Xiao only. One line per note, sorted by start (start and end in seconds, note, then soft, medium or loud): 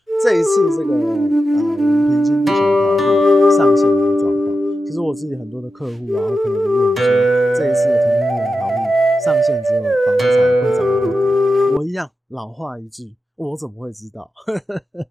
0.08 0.48 A4 medium
0.46 0.69 G4 medium
0.68 0.86 E4 medium
0.85 1.03 D4 medium
1.02 1.17 E4 medium
1.15 1.29 D4 medium
1.29 1.42 D4 medium
1.44 1.62 D4 medium
1.60 1.77 E4 medium
1.77 2.51 D4 medium
2.50 4.71 G4 medium
6.08 6.19 G4 medium
6.18 6.30 A4 medium
6.29 6.38 G4 medium
6.37 6.49 A4 medium
6.47 6.57 G4 medium
6.55 6.67 A4 medium
6.66 6.98 G4 medium
6.99 7.62 B4 medium
7.60 8.23 D5 medium
8.21 8.31 E5 medium
8.30 8.39 G5 medium
8.37 8.47 E5 medium
8.46 8.55 G5 medium
8.53 8.62 E5 medium
8.61 8.71 G5 medium
8.69 8.79 E5 medium
8.77 8.87 G5 medium
8.86 9.21 E5 medium
9.22 9.59 D5 medium
9.62 9.81 D5 medium
9.82 10.19 B4 medium
10.23 10.59 B4 medium
10.63 10.83 A4 medium
10.81 11.00 G4 medium
11.01 11.07 G4 medium
11.06 11.14 E4 medium
11.12 11.77 G4 medium